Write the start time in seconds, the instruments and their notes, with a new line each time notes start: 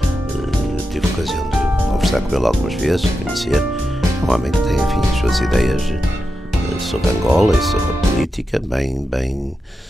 Already playing: grand piano F3 A#3 C4 D4 F4 D5 F5
0.01 upright bass F1, grand piano C4 C5, kick, closed hi-hat
0.29 upright bass F1, closed hi-hat
0.53 upright bass G1, grand piano G3 A#3 D4, kick, closed hi-hat
0.78 closed hi-hat
1.04 upright bass G1, kick, snare, closed hi-hat
1.28 grand piano A4 A5, closed hi-hat
1.53 grand piano G4 G5, kick, closed hi-hat
1.78 upright bass G1, grand piano G3 A#3 D4, closed hi-hat
2.03 grand piano F4 F5, kick, snare, closed hi-hat
2.29 upright bass A1, closed hi-hat
2.53 upright bass A#1, grand piano F3 A#3 C4, kick, closed hi-hat
2.78 closed hi-hat
3.04 upright bass A#1, kick, snare, closed hi-hat
3.27 grand piano F4 F5, closed hi-hat
3.53 grand piano D4 D5, kick, closed hi-hat
3.79 upright bass C2, closed hi-hat
4.03 upright bass F1, grand piano C4 C5, kick, snare, closed hi-hat
4.30 upright bass A#1, closed hi-hat
4.53 upright bass C2, grand piano D#3 A#3 D4 A#4, kick, closed hi-hat
4.78 grand piano G3 G4, closed hi-hat
5.03 upright bass C2, kick, snare, closed hi-hat
5.28 grand piano F#3 F#4, closed hi-hat
5.53 upright bass D2, grand piano F#3 A3 D4, kick, closed hi-hat
5.78 upright bass D2, closed hi-hat
6.03 kick, crash
6.53 upright bass F2, grand piano F3 A3 C4, string section F4 A4 C5, kick, crash
6.79 closed hi-hat
6.92 upright bass F2
7.04 grand piano A3 A4, kick, snare, closed hi-hat
7.29 upright bass F2, closed hi-hat, floor tom
7.53 upright bass F2, grand piano D4 D5, kick, closed hi-hat
7.78 closed hi-hat, floor tom
8.03 grand piano C4 C5, kick, snare, closed hi-hat
8.16 floor tom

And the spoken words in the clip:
eh, eu tive ocasião de conversar com ele algumas vezes, conhecer. É um homem que tem, enfim, as suas ideias uh, sobre Angola e sobre a política bem, bem,